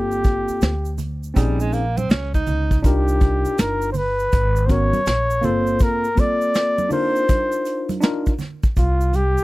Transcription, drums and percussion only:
0.11 shaker soft
0.24 kick medium
0.24 closed hi-hat medium
0.24 shaker soft
0.48 shaker soft
0.61 snare loud
0.61 closed hi-hat loud
0.61 shaker medium
0.85 shaker soft
0.98 closed hi-hat medium
0.98 low conga medium
0.98 shaker soft
1.23 shaker soft
1.36 kick medium
1.36 closed hi-hat medium
1.36 shaker medium
1.60 shaker medium
1.73 closed hi-hat medium
1.73 shaker soft
1.98 high conga medium
1.98 shaker soft
2.10 snare loud
2.10 closed hi-hat medium
2.10 shaker medium
2.34 kick medium
2.34 shaker soft
2.47 closed hi-hat medium
2.47 low conga medium
2.47 shaker soft
2.71 kick medium
2.71 shaker soft
2.84 kick loud
2.84 closed hi-hat medium
2.84 shaker medium
3.08 shaker soft
3.21 kick loud
3.21 closed hi-hat medium
3.21 shaker soft
3.45 shaker medium
3.58 snare loud
3.58 closed hi-hat loud
3.58 shaker medium
3.82 shaker soft
3.94 open hi-hat medium
3.94 low conga medium
3.94 shaker soft
4.19 shaker soft
4.32 kick medium
4.32 closed hi-hat medium
4.32 shaker medium
4.56 shaker soft
4.69 kick medium
4.69 closed hi-hat medium
4.69 shaker soft
4.93 closed hi-hat medium
4.93 high conga medium
4.93 shaker soft
5.06 snare loud
5.06 closed hi-hat medium
5.06 shaker medium
5.30 shaker soft
5.43 closed hi-hat medium
5.43 low conga medium
5.43 shaker soft
5.67 shaker soft
5.79 kick loud
5.79 closed hi-hat medium
5.79 shaker medium
6.04 shaker soft
6.17 kick loud
6.17 closed hi-hat medium
6.17 high conga soft
6.17 shaker soft
6.41 shaker soft
6.54 snare loud
6.54 closed hi-hat loud
6.54 shaker medium
6.78 high conga medium
6.78 shaker soft
6.91 open hi-hat medium
6.91 low conga medium
6.91 shaker soft
7.16 shaker soft
7.29 kick medium
7.29 closed hi-hat medium
7.29 high conga soft
7.29 shaker medium
7.52 shaker soft
7.65 closed hi-hat medium
7.65 shaker soft
7.89 closed hi-hat medium
7.89 high conga medium
7.89 shaker soft
8.02 snare loud
8.02 closed hi-hat medium
8.02 shaker medium
8.26 kick medium
8.26 shaker soft
8.39 snare soft
8.39 closed hi-hat medium
8.39 low conga medium
8.39 shaker soft
8.63 kick medium
8.63 shaker soft
8.76 kick loud
8.76 closed hi-hat medium
8.76 shaker medium
9.01 shaker soft
9.13 closed hi-hat medium
9.13 high conga soft
9.13 shaker soft
9.38 shaker medium

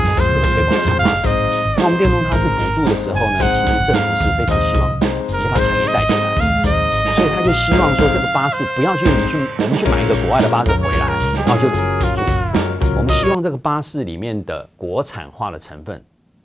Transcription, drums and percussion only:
0.04 snare soft
0.17 kick medium
0.17 closed hi-hat medium
0.44 kick loud
0.44 closed hi-hat medium
0.71 snare medium
0.88 mid tom medium
1.05 snare loud
1.24 kick medium
1.24 closed hi-hat medium
1.52 closed hi-hat medium
1.78 snare loud
1.78 closed hi-hat medium
2.05 kick loud
2.05 closed hi-hat medium
2.31 kick medium
2.31 closed hi-hat medium
2.59 closed hi-hat medium
2.86 snare loud
2.86 closed hi-hat medium
3.13 open hi-hat soft
3.40 kick medium
3.40 closed hi-hat medium
3.67 kick medium
3.67 snare soft
3.67 closed hi-hat medium
3.94 snare loud
3.94 closed hi-hat loud
4.21 kick medium
4.21 closed hi-hat medium
4.48 kick medium
4.48 closed hi-hat medium
4.74 kick medium
4.74 closed hi-hat medium
5.01 snare loud
5.01 closed hi-hat medium
5.28 closed hi-hat medium
5.56 kick medium
5.56 closed hi-hat medium
5.82 closed hi-hat medium
6.09 snare loud
6.09 closed hi-hat loud
6.37 kick medium
6.37 closed hi-hat medium
6.64 kick medium
6.64 closed hi-hat medium
6.91 closed hi-hat medium
7.05 snare soft
7.18 snare loud
7.18 closed hi-hat medium
7.45 closed hi-hat medium
7.71 kick loud
7.71 snare medium
7.71 crash medium
7.99 kick loud
7.99 snare loud
9.05 kick loud
9.05 snare loud
9.05 crash medium
9.59 snare medium
9.72 snare medium
9.85 kick medium
9.85 crash medium
10.13 closed hi-hat medium
10.39 snare medium
10.39 closed hi-hat loud
10.66 kick medium
10.66 closed hi-hat medium
10.93 kick medium
10.93 closed hi-hat medium
11.20 closed hi-hat medium
11.33 snare soft
11.47 snare loud
11.47 closed hi-hat medium
11.74 closed hi-hat medium
12.01 kick medium
12.01 closed hi-hat medium
12.28 kick medium
12.28 closed hi-hat medium
12.55 snare loud
12.55 closed hi-hat loud
12.82 kick loud
12.82 closed hi-hat medium
13.09 kick medium
13.09 closed hi-hat medium

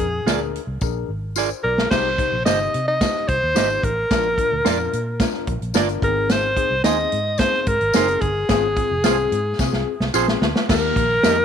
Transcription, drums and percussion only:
0.27 snare loud
0.27 closed hi-hat medium
0.27 tambourine loud
0.55 closed hi-hat medium
0.81 kick medium
0.81 tambourine medium
1.36 tambourine loud
1.78 snare medium
1.91 kick medium
1.91 snare loud
1.91 crash medium
1.91 tambourine medium
2.18 kick medium
2.18 closed hi-hat medium
2.46 snare loud
2.46 closed hi-hat medium
2.46 tambourine medium
2.74 closed hi-hat medium
3.01 kick medium
3.01 snare loud
3.01 closed hi-hat medium
3.01 tambourine medium
3.15 snare soft
3.28 kick medium
3.28 closed hi-hat medium
3.56 snare loud
3.56 closed hi-hat medium
3.56 tambourine loud
3.83 kick medium
3.83 closed hi-hat medium
4.11 kick loud
4.11 snare loud
4.11 closed hi-hat medium
4.11 tambourine medium
4.38 kick medium
4.38 closed hi-hat medium
4.66 snare loud
4.66 closed hi-hat medium
4.66 tambourine medium
4.93 closed hi-hat medium
5.20 kick medium
5.20 snare loud
5.20 closed hi-hat medium
5.20 tambourine medium
5.34 snare soft
5.47 kick medium
5.47 closed hi-hat medium
5.62 closed hi-hat soft
5.74 snare loud
5.74 closed hi-hat loud
5.74 tambourine loud
5.89 closed hi-hat soft
6.02 kick loud
6.02 closed hi-hat medium
6.30 snare loud
6.30 closed hi-hat loud
6.30 tambourine medium
6.57 kick medium
6.57 closed hi-hat medium
6.84 snare loud
6.84 closed hi-hat medium
6.84 tambourine loud
7.12 closed hi-hat medium
7.38 kick loud
7.38 snare loud
7.38 closed hi-hat medium
7.38 tambourine medium
7.53 snare soft
7.66 kick medium
7.66 closed hi-hat medium
7.81 closed hi-hat soft
7.93 snare loud
7.93 closed hi-hat loud
7.93 tambourine loud
8.08 closed hi-hat medium
8.21 kick medium
8.21 closed hi-hat medium
8.49 kick medium
8.49 snare loud
8.49 closed hi-hat medium
8.49 tambourine medium
8.77 kick medium
8.77 closed hi-hat medium
9.04 snare medium
9.04 closed hi-hat medium
9.04 tambourine loud
9.32 closed hi-hat medium
9.59 kick medium
9.59 snare medium
9.59 tambourine medium
9.73 snare medium
10.01 snare medium
10.14 tambourine loud
10.28 snare medium
10.42 snare loud
10.56 snare medium
10.69 kick loud
10.69 snare loud
10.69 crash loud
10.69 tambourine medium
10.96 kick medium
10.96 closed hi-hat medium
11.23 snare loud
11.23 closed hi-hat medium
11.23 tambourine medium

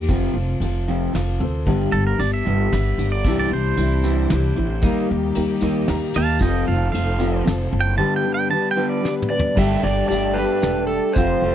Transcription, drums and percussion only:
0.09 kick loud
0.09 ride medium
0.61 ride medium
1.15 snare medium
1.15 ride medium
1.67 kick loud
1.67 ride medium
2.20 ride medium
2.72 snare medium
2.72 ride medium
2.99 ride medium
3.24 kick loud
3.24 ride medium
3.24 tambourine medium
3.77 ride medium
4.04 tambourine medium
4.30 snare medium
4.30 ride medium
4.82 kick loud
4.82 ride medium
4.82 tambourine medium
5.35 ride medium
5.61 tambourine medium
5.88 snare medium
5.88 ride medium
6.14 ride medium
6.39 kick loud
6.39 ride medium
6.39 tambourine medium
6.94 ride medium
7.20 tambourine medium
7.47 snare medium
7.47 ride medium
9.05 snare medium
9.22 mid tom medium
9.39 floor tom loud
9.57 kick loud
9.57 crash loud
9.57 tambourine loud
10.10 closed hi-hat medium
10.10 tambourine medium
10.62 snare medium
10.62 closed hi-hat medium
10.62 tambourine loud
11.15 kick loud
11.15 closed hi-hat medium
11.15 tambourine loud

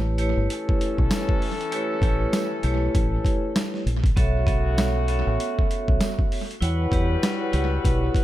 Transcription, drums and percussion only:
0.18 closed hi-hat medium
0.50 closed hi-hat loud
0.69 kick medium
0.81 closed hi-hat medium
0.98 kick medium
1.11 snare loud
1.11 closed hi-hat loud
1.11 tambourine medium
1.29 kick medium
1.42 open hi-hat medium
1.61 closed hi-hat medium
1.72 closed hi-hat loud
2.02 kick loud
2.02 closed hi-hat medium
2.33 snare loud
2.33 closed hi-hat medium
2.33 tambourine medium
2.63 closed hi-hat medium
2.95 kick loud
2.95 closed hi-hat loud
3.25 kick medium
3.25 closed hi-hat medium
3.56 snare loud
3.56 closed hi-hat loud
3.56 tambourine medium
3.74 snare soft
3.87 closed hi-hat medium
4.04 kick loud
4.04 closed hi-hat medium
4.17 kick loud
4.17 closed hi-hat loud
4.47 kick loud
4.47 closed hi-hat medium
4.78 snare loud
4.78 closed hi-hat medium
4.78 tambourine medium
5.08 closed hi-hat medium
5.40 closed hi-hat loud
5.59 kick medium
5.71 closed hi-hat medium
5.88 kick medium
6.01 snare loud
6.01 closed hi-hat loud
6.01 tambourine medium
6.19 kick medium
6.32 open hi-hat medium
6.51 closed hi-hat medium
6.62 closed hi-hat loud
6.92 kick loud
6.92 closed hi-hat medium
7.23 snare loud
7.23 closed hi-hat medium
7.23 tambourine medium
7.53 closed hi-hat medium
7.85 kick loud
7.85 closed hi-hat loud
8.15 kick medium
8.15 closed hi-hat medium

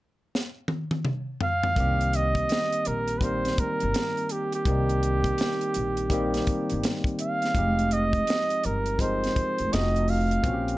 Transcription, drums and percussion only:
0.35 snare medium
0.68 high tom medium
0.91 high tom medium
1.05 mid tom medium
1.41 floor tom medium
1.63 floor tom medium
1.76 kick medium
1.76 closed hi-hat medium
2.01 closed hi-hat soft
2.13 closed hi-hat medium
2.35 kick medium
2.35 closed hi-hat soft
2.49 snare medium
2.49 closed hi-hat medium
2.72 closed hi-hat soft
2.85 closed hi-hat medium
3.08 closed hi-hat soft
3.21 kick medium
3.21 closed hi-hat medium
3.45 snare soft
3.45 closed hi-hat soft
3.58 kick medium
3.58 closed hi-hat medium
3.80 closed hi-hat soft
3.94 snare medium
3.94 closed hi-hat medium
4.17 closed hi-hat soft
4.29 closed hi-hat medium
4.52 closed hi-hat soft
4.65 kick medium
4.65 closed hi-hat medium
4.89 closed hi-hat soft
5.03 closed hi-hat medium
5.24 kick medium
5.24 closed hi-hat soft
5.38 snare medium
5.38 closed hi-hat medium
5.61 closed hi-hat soft
5.74 closed hi-hat medium
5.97 closed hi-hat soft
6.10 kick medium
6.10 closed hi-hat medium
6.34 snare soft
6.34 closed hi-hat soft
6.47 kick medium
6.47 closed hi-hat medium
6.70 closed hi-hat soft
6.84 snare loud
6.84 closed hi-hat medium
7.04 kick medium
7.04 closed hi-hat soft
7.19 closed hi-hat medium
7.42 snare soft
7.42 closed hi-hat soft
7.55 kick medium
7.55 closed hi-hat medium
7.79 closed hi-hat soft
7.91 closed hi-hat medium
8.13 kick medium
8.13 closed hi-hat soft
8.27 snare medium
8.27 closed hi-hat medium
8.50 closed hi-hat soft
8.63 closed hi-hat medium
8.86 closed hi-hat soft
8.99 kick medium
8.99 closed hi-hat medium
9.24 snare soft
9.24 closed hi-hat soft
9.36 kick medium
9.36 closed hi-hat medium
9.58 closed hi-hat soft
9.73 snare loud
9.73 closed hi-hat medium
9.96 closed hi-hat soft
10.08 open hi-hat soft
10.31 closed hi-hat soft
10.44 kick medium
10.44 closed hi-hat medium
10.68 closed hi-hat soft

